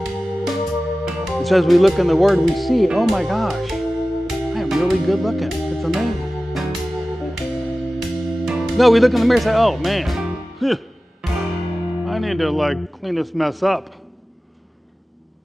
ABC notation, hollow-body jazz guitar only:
X:1
M:4/4
L:1/8
Q:"Swing" 1/4=97
K:Fmix
V:1 name="Hollow-body jazz guitar"
z3 [F,B,D] z4 | z [=E,B,D] z4 z [F,A,_EG] | z3 [D,_G,CE] z [D,^F,CE] z2 | z3 [=E,B,D] z2 [E,B,D] z |
[F,A,EG] z2 [F,A,EG]4- [F,A,EG] |]